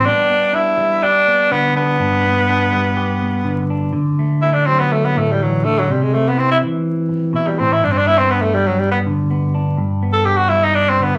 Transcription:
0.05 clean electric guitar G3 B3 D4 G4, tenor saxophone D4, muted clean electric guitar stroke
0.30 clean electric guitar B3
0.53 clean electric guitar D4, tenor saxophone E4
0.77 clean electric guitar G3
1.03 tenor saxophone D4, clean electric guitar G4
1.27 clean electric guitar B3
1.51 clean electric guitar D3, tenor saxophone B3
1.76 tenor saxophone B3, clean electric guitar D4
1.99 clean electric guitar G2 D4
2.25 clean electric guitar B3
2.49 clean electric guitar D4
2.72 clean electric guitar G3
2.97 clean electric guitar G4
3.22 clean electric guitar B3
3.44 clean electric guitar D3
3.70 clean electric guitar D4
3.93 clean electric guitar D3
4.19 clean electric guitar A3
4.42 clean electric guitar A3, tenor saxophone E4
4.53 tenor saxophone D4
4.66 clean electric guitar F#3, tenor saxophone C4
4.79 tenor saxophone B3
4.93 tenor saxophone A3
5.05 tenor saxophone B3
5.15 clean electric guitar A2, tenor saxophone A3
5.32 tenor saxophone G3
5.40 clean electric guitar E3, tenor saxophone F#3
5.64 clean electric guitar D3, tenor saxophone A3
5.79 tenor saxophone F#3
5.90 clean electric guitar C3, tenor saxophone G3
6.03 tenor saxophone G#3
6.14 tenor saxophone A3, clean electric guitar C4
6.28 tenor saxophone B3
6.36 tenor saxophone C4, clean electric guitar E4
6.51 tenor saxophone E4
6.62 clean electric guitar E3
7.09 muted clean electric guitar stroke
7.33 clean electric guitar B2, tenor saxophone E4
7.47 tenor saxophone G3
7.59 clean electric guitar A2, tenor saxophone C4
7.73 tenor saxophone E4
7.83 clean electric guitar G2, tenor saxophone D4
7.92 tenor saxophone C4
7.98 tenor saxophone D4
8.07 clean electric guitar B3, tenor saxophone E4
8.18 tenor saxophone C4
8.31 tenor saxophone B3, clean electric guitar D4
8.42 tenor saxophone A3
8.54 tenor saxophone G3, clean electric guitar G3
8.66 tenor saxophone F#3
8.79 tenor saxophone G3
8.91 tenor saxophone B3
9.06 clean electric guitar D3
9.30 clean electric guitar B3
9.54 clean electric guitar D4
9.77 clean electric guitar G2
10.03 clean electric guitar B3
10.13 tenor saxophone A4
10.25 clean electric guitar D4, tenor saxophone G4
10.37 tenor saxophone F#4
10.49 clean electric guitar G3, tenor saxophone E4
10.63 tenor saxophone D#4
10.75 tenor saxophone D4
10.89 tenor saxophone C4
11.00 clean electric guitar D3, tenor saxophone B3

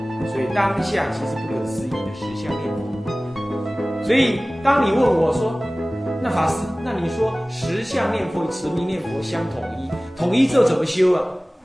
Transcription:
Already playing: tine electric piano A2
0.02 steel pan A5
0.10 steel pan A5
0.17 steel pan C4 E4 A5
0.21 steel pan A4 A5, high conga, low conga
0.32 steel pan C4 A5
0.36 tine electric piano A2, steel pan E4 A4 A5
0.50 steel pan G#5, high conga
0.64 high conga
0.77 tine electric piano E2, steel pan C4 E4 F#4 F#5, low conga
1.07 tine electric piano A2
1.21 steel pan C4 E4 A4
1.36 steel pan A5
1.48 tine electric piano A2, steel pan C4 E4 A4
1.78 high conga
1.91 tine electric piano G2, steel pan C4 E4 A4 C6, low conga
2.06 high conga
2.21 tine electric piano G#2, steel pan B5
2.48 steel pan B3 E4 G#4 B5, high conga, low conga
2.64 tine electric piano G#2, steel pan B3 E4 G#4
2.78 high conga
2.93 high conga
3.05 tine electric piano B2, steel pan B3 E4 G#4 D#6, low conga
3.36 tine electric piano G#2, steel pan C#6
3.50 steel pan B3 E4 G#4
3.66 steel pan E5
3.74 tine electric piano G#2, steel pan B3 E5
3.79 steel pan E4 G#4 E5
3.90 steel pan E5
3.96 steel pan E5
4.03 steel pan E5, high conga
4.10 steel pan E5
4.20 tine electric piano B2, steel pan B3 E4 G#4 G#5, low conga
4.30 steel pan G#5
4.35 steel pan G#5, high conga
4.45 steel pan G#5
4.49 tine electric piano E2, steel pan G#5
4.58 steel pan G#5
4.66 steel pan G#5
4.77 steel pan B3 E4 G#4, high conga
4.91 tine electric piano E2, steel pan B3 E4 G#4
5.03 steel pan F#5, high conga, low conga
5.21 high conga
5.33 tine electric piano B2, steel pan B3 E4 B4, low conga
5.61 tine electric piano E2, steel pan E5
5.69 steel pan E5
5.77 steel pan B3 E4 G#4 E5
5.84 steel pan E5
5.92 tine electric piano G#2, steel pan E5
6.01 steel pan E5
6.06 steel pan B3 E4 G#4 E5
6.16 steel pan E5
6.20 tine electric piano F#2, steel pan E5
6.32 steel pan E5, high conga
6.47 tine electric piano E2, steel pan B3 E4 G#4, low conga
6.63 high conga
6.77 tine electric piano E2, steel pan G#5
6.86 steel pan G#5
6.94 steel pan G#5
7.02 steel pan B3 E4 G#5
7.07 steel pan G#4 G#5
7.18 tine electric piano B2, steel pan G#5
7.24 steel pan G#5
7.34 steel pan F#5
7.62 steel pan B3 E4 G#4 E5, high conga, low conga
7.91 tine electric piano F#2, steel pan C#5
8.19 tine electric piano F#3, steel pan C#4 F#4 A4, high conga
8.34 steel pan C#4 F#4 A4, high conga
8.48 steel pan B4
8.64 steel pan C#4 F#4 A4, high conga
8.77 steel pan C#4 F#4 A4, low conga
8.92 high conga
9.04 tine electric piano A2, steel pan G#5
9.33 steel pan C#4 E4 A4
9.50 tine electric piano E2
9.63 steel pan F#5
9.90 steel pan C#4 E4 A4 E5, high conga, low conga
10.19 tine electric piano B2, steel pan D#5
10.49 tine electric piano B2, steel pan B3 D#4 F#4, high conga
10.64 steel pan B3 D#4 F#4

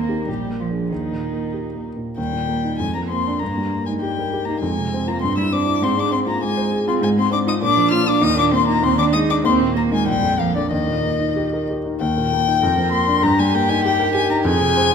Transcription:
Already playing: grand piano D#2 A#3, cello A#3, violin A#4
0.09 grand piano D#4 G4
0.28 grand piano A#1, cello G3, violin G4
0.49 grand piano A#3
0.60 cello F3, violin F4
0.70 grand piano D4 G#4
0.90 grand piano D#2, cello D#3, violin D#4
1.12 grand piano A#2
1.33 grand piano A#3
1.54 grand piano G4
1.74 grand piano A#3
1.97 grand piano A#2
2.17 grand piano D#2, cello G3, violin G5
2.33 grand piano A#2
2.49 grand piano A#3
2.64 grand piano D#4
2.79 grand piano F2, cello G#3, violin G#5
2.94 grand piano F3, cello A#3, violin A#5
3.09 grand piano A#3, cello C4, violin C6
3.27 grand piano D4
3.39 grand piano G2, cello A#3, violin A#5
3.58 grand piano G3
3.73 grand piano A#3
3.86 cello G#3, grand piano D#4, violin G#5
4.00 cello G3, grand piano G4, violin G5
4.18 grand piano A#4
4.33 grand piano G4
4.45 cello A#3, grand piano D#4, violin A#5
4.60 grand piano F2, cello G#3, violin G#5
4.78 grand piano C3
4.93 grand piano C4
5.07 cello A#3, grand piano F4, violin A#5
5.22 grand piano G2, cello C4, violin C6
5.37 grand piano G3, cello E4, violin E6
5.52 grand piano C4, cello D4, violin D6
5.67 grand piano E4
5.82 grand piano G#2, cello C4, violin C6
5.96 grand piano G#3, cello D4, violin D6
6.11 grand piano C4, cello C4, violin C6
6.26 cello A#3, grand piano F4, violin A#5
6.41 cello G#3, grand piano G#4, violin G#5
6.57 grand piano C5
6.72 grand piano G#4
6.87 cello C4, grand piano F4, violin C6
7.01 grand piano G#2, cello G#3, violin G#5
7.17 grand piano G#3, cello C4, violin C6
7.30 grand piano C4, cello D4, violin D6
7.46 cello D#4, grand piano F4, violin D#6
7.61 grand piano A#2, cello D4, violin D6
7.77 grand piano F3
7.91 grand piano A#3, cello F4, violin F6
8.06 cello D4, grand piano F4, violin D6
8.22 grand piano D#2, cello D#4, violin D#6
8.37 grand piano A#2, cello D4, violin D6
8.51 grand piano A#3, cello C4, violin C6
8.67 cello A#3, grand piano D#4, violin A#5
8.83 grand piano D#2, cello C4, violin C6
8.98 grand piano D#3, cello D4, violin D6
9.13 grand piano G#3, cello D#4, violin D#6
9.29 cello D4, grand piano D#4, violin D6
9.44 grand piano D#2, cello C4, violin C6
9.60 grand piano A#2
9.75 cello A#3, grand piano A#3, violin A#5
9.91 cello G#3, grand piano D#4, violin G#5
10.06 grand piano A#1, cello G3, violin G5
10.23 grand piano F2
10.39 cello F3, grand piano A#3, violin F5
10.54 cello D3, grand piano D4, violin D5
10.71 grand piano D#2, cello D#3, violin D#5
10.87 grand piano A#2
11.03 grand piano A#3
11.20 grand piano D#4
11.36 grand piano G4
11.53 grand piano A#4
11.70 grand piano G4
11.86 grand piano D#4
12.00 grand piano D#2, violin G5
12.17 grand piano A#2
12.33 grand piano A#3
12.47 grand piano D#4
12.62 grand piano F2, cello A#4
12.78 grand piano F3
12.92 grand piano A#3, violin C6
13.07 grand piano D4
13.23 grand piano G2, cello G4, violin A#5
13.39 grand piano G3, violin G#5
13.54 grand piano A#3, violin G5
13.69 grand piano D#4, violin G#5
13.85 grand piano G4, violin G5
13.99 grand piano A#4
14.14 grand piano G4, violin G#5
14.30 grand piano D#4, violin A#5
14.45 grand piano F2, cello G#4, violin G#5
14.61 grand piano C3
14.77 grand piano C4

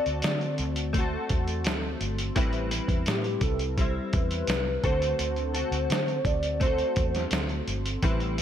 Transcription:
Already playing: clean electric guitar A3 C4 F#4 A4, soft synth lead D5
0.06 fingered electric bass D2, closed hi-hat
0.22 fingered electric bass D3, snare, closed hi-hat
0.41 closed hi-hat
0.58 fingered electric bass D2, closed hi-hat
0.76 closed hi-hat
0.93 clean electric guitar A3 C4, kick, closed hi-hat
0.98 clean electric guitar F#4 A4
1.29 fingered electric bass E2, kick, closed hi-hat
1.48 closed hi-hat
1.64 fingered electric bass D2, snare, closed hi-hat
2.01 fingered electric bass G1, closed hi-hat
2.18 closed hi-hat
2.36 fingered electric bass A1, clean electric guitar A2 E3 G3 C4 E4 B4, kick, closed hi-hat
2.53 closed hi-hat
2.71 clean electric guitar G3 C4 E4 B4, closed hi-hat
2.88 fingered electric bass E2, kick, closed hi-hat
3.06 fingered electric bass A2, soft synth lead G4, snare, closed hi-hat
3.24 closed hi-hat
3.41 fingered electric bass C2, soft synth lead A4, kick, closed hi-hat
3.59 closed hi-hat
3.78 clean electric guitar G3 C4 E4, soft synth lead C5, kick, closed hi-hat
4.13 fingered electric bass E2, soft synth lead B4, kick, closed hi-hat
4.31 closed hi-hat
4.47 fingered electric bass C2, snare, closed hi-hat
4.84 fingered electric bass D2, clean electric guitar D3 A3 C4 F#4 A4, soft synth lead C5, kick, closed hi-hat
5.02 closed hi-hat
5.19 fingered electric bass D2, soft synth lead C5, closed hi-hat
5.36 closed hi-hat
5.54 clean electric guitar C4 F#4 A4, closed hi-hat
5.72 fingered electric bass D2, closed hi-hat
5.90 fingered electric bass D3, snare, closed hi-hat
6.08 closed hi-hat
6.25 fingered electric bass D2, soft synth lead D5, kick, closed hi-hat
6.43 closed hi-hat
6.60 clean electric guitar A3 C4, soft synth lead C5, kick, closed hi-hat
6.65 clean electric guitar F#4 A4
6.78 closed hi-hat
6.96 fingered electric bass E2, kick, closed hi-hat
7.15 snare, closed hi-hat
7.31 fingered electric bass D2, snare, closed hi-hat
7.49 closed hi-hat
7.67 fingered electric bass G1, closed hi-hat
7.86 closed hi-hat
8.03 fingered electric bass A1, clean electric guitar A2 E3 G3 C4 E4 B4, kick, closed hi-hat
8.20 closed hi-hat
8.38 closed hi-hat

